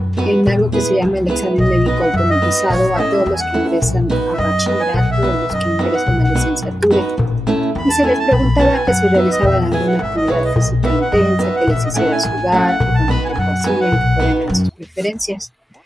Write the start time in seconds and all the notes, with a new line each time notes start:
Already playing: F#2
0.04 darbuka tek
0.17 B3 D#4 F#4 B4, darbuka tek
0.46 E2, darbuka dum
0.61 darbuka tek
0.72 B3 E4 G#4 B4
1.02 C#2, darbuka tek
1.28 B3 E4 G#4 B4, darbuka tek
1.44 darbuka tek
1.58 B1 D#5, darbuka dum
1.86 B3 D#4 F#4 B4 D#5, darbuka tek
2.01 F#5
2.13 F#2 E5, darbuka tek
2.29 D#5, darbuka tek
2.42 B3 D#4 F#4 B4, darbuka tek
2.70 A1 C#5, darbuka dum
2.95 A3 C#4 E4 D#5 E5, darbuka tek
3.00 A4
3.12 E5
3.26 E2, darbuka tek
3.34 G#5
3.40 F#5, darbuka tek
3.54 A3 C#4 E4 A4, darbuka tek
3.82 B1, darbuka dum
4.10 B3 D#4 F#4 B4, darbuka tek
4.32 E5
4.38 F#2 D#5, darbuka tek
4.53 darbuka tek
4.66 B3 D#4 F#4 B4 D#5, darbuka tek
4.81 G#5
4.94 B1 F#5, darbuka dum
5.09 E5, darbuka tek
5.22 B3 D#4 F#4 B4, darbuka tek
5.37 darbuka tek
5.50 F#2 D#5, darbuka tek
5.65 darbuka tek
5.79 B3 D#4 F#4 B4 E5, darbuka tek
5.94 F#5, darbuka tek
6.06 B1, darbuka dum
6.23 F#5
6.35 B3 D#4 F#4 B4, darbuka tek
6.62 F#2, darbuka tek
6.78 darbuka tek
6.91 B3 D#4 F#4 B4, darbuka tek
7.18 A1, darbuka dum
7.47 A3 C#4 E4 A4, darbuka tek
7.75 E2 B5, darbuka tek
7.90 A5, darbuka tek
8.03 A3 C#4 E4 A4 G#5, darbuka tek
8.19 A5
8.31 B1 B5, darbuka dum
8.59 B3 D#4 F#4 B4 A5, darbuka tek
8.74 G#5
8.87 F#2 F#5, darbuka tek
9.02 darbuka tek
9.14 B3 D#4 F#4 B4 E5, darbuka tek
9.32 D#5
9.43 E2 E5, darbuka dum
9.72 B3 E4 G#4 B4 G#5, darbuka tek
9.86 F#5, darbuka tek
9.99 G#1 E5, darbuka tek
10.15 D#5, darbuka tek
10.27 B1 B3 E4 G#4 B4 C#5, darbuka tek
10.43 D#5, darbuka tek
10.56 B1 D#5, darbuka dum
10.83 B3 D#4 F#4 B4 E5, darbuka tek
11.01 F#5
11.12 F#2 D#5, darbuka tek
11.26 darbuka tek
11.39 B3 D#4 F#4 B4 E5, darbuka tek
11.56 F#5
11.68 A1 E5, darbuka dum
11.85 D#5
11.95 A3 C#4 E4 A4 F#5 G#5, darbuka tek
12.12 G#5
12.23 A1, darbuka tek
12.39 darbuka tek
12.51 A3 C#4 E4 A4 F#5 G#5, darbuka tek
12.67 F#5
12.80 B1, darbuka dum
12.95 A5
13.08 B3 D#4 F#4 B4 B5, darbuka tek
13.25 G#5
13.29 F#5 G#5
13.36 F#2 F#5, darbuka tek
13.50 darbuka tek
13.64 B3 D#4 F#4 B4 G#5, darbuka tek
13.81 F#5
13.92 B1, darbuka dum
14.20 B3 D#4 F#4 B4, darbuka tek
14.34 darbuka tek
14.48 F#2, darbuka tek